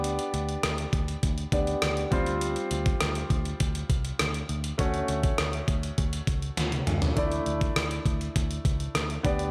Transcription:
<<
  \new Staff \with { instrumentName = "Grand piano" } { \time 4/4 \key d \major \tempo 4 = 101 <b d' g' d''>2~ <b d' g' d''>8 <b d' g' d''>4 <g c' f' c''>8~ | <g c' f' c''>2.~ <g c' f' c''>8 r8 | <a cis' fis' cis''>1 | <a d' e' d''>2.~ <a d' e' d''>8 <b d' g' d''>8 | }
  \new Staff \with { instrumentName = "Picked electric bass" } { \clef bass \time 4/4 \key d \major d,8 d,8 d,8 d,8 d,8 d,8 d,8 d,8~ | d,8 d,8 d,8 d,8 d,8 c,8 d,8 d,8 | d,8 d,8 d,8 d,8 d,8 cis,8 d,8 d,8 | d,8 d,8 d,8 d,8 d,8 cis,8 d,8 d,8 | }
  \new DrumStaff \with { instrumentName = "Drums" } \drummode { \time 4/4 hh16 hh16 hh16 hh16 <hh ss>16 hh16 <hh bd>16 hh16 <hh bd>16 hh16 <hh bd>16 hh16 <hh ss>16 hh16 <hh bd>16 hh16 | hh16 hh16 hh16 <hh bd>16 <hh ss>16 hh16 <hh bd>16 hh16 <hh bd>16 hh16 <hh bd>16 hh16 <hh ss>16 hh16 hh16 hh16 | <hh bd>16 hh16 hh16 <hh bd>16 <hh ss>16 hh16 <hh bd>16 hh16 <hh bd>16 hh16 <hh bd>16 hh16 <hh sn>16 <hh tommh>16 <hh toml>16 <hh tomfh>16 | <hh bd>16 hh16 hh16 <hh bd>16 <hh ss>16 hh16 <hh bd>16 hh16 <hh bd>16 hh16 <hh bd>16 hh16 <hh ss>16 hh16 <hh bd>16 hh16 | }
>>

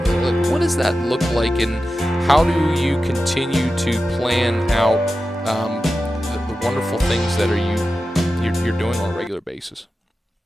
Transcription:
<<
  \new Staff \with { instrumentName = "Accordion" } { \time 6/8 \key f \major \tempo 4. = 52 <f' a' c''>2. | <d' bes' c''>2. | <d' g' b'>2. | <f' a' c''>2. | }
  \new Staff \with { instrumentName = "Twelve-string acoustic guitar" } { \time 6/8 \key f \major <f c' f' a'>8 <c' f' a'>8 <f c' f' a'>8 <f c' f' a'>8 <f c' f' a'>8 <c' f' a'>8 | <f c' d' bes'>8 <c' d' bes'>8 <f c' d' bes'>8 <f c' d' bes'>8 <f c' d' bes'>8 <c' d' bes'>8 | <g, d g b d' b'>8 <g b d' b'>8 <g b d' b'>8 <g, d g b d' b'>8 <g b d' b'>8 <g b d' b'>8 | <f c' f' a'>8 <c' f' a'>8 <f c' f' a'>8 <f c' f' a'>8 <f c' f' a'>8 <c' f' a'>8 | }
  \new Staff \with { instrumentName = "Clean electric guitar" } { \time 6/8 \key f \major <f a c' f' a'>2~ <f a c' f' a'>8 <f a c' f' a'>8 | <d f c' f' bes'>2~ <d f c' f' bes'>8 <d f c' f' bes'>8 | <g b d' b'>2~ <g b d' b'>8 <g b d' b'>8 | <f, c f a c' f'>2. | }
  \new Staff \with { instrumentName = "Fingered electric bass" } { \clef bass \time 6/8 \key f \major f,4. c,4 f,8 | f,4. f,4 fis,8 | g,4. d,4 g,8 | f,4. f,4. | }
  \new DrumStaff \with { instrumentName = "Drums" } \drummode { \time 6/8 <hh bd>8 hh8 hh8 <hh sn>8 hh8 hh8 | <hh bd>8 hh8 hh8 <hh sn>8 hh8 hh8 | <hh bd>8 hh8 hh8 <hh sn>8 hh8 hh8 | <cymc bd>8 hh8 hh8 <hh sn>8 hh8 hh8 | }
>>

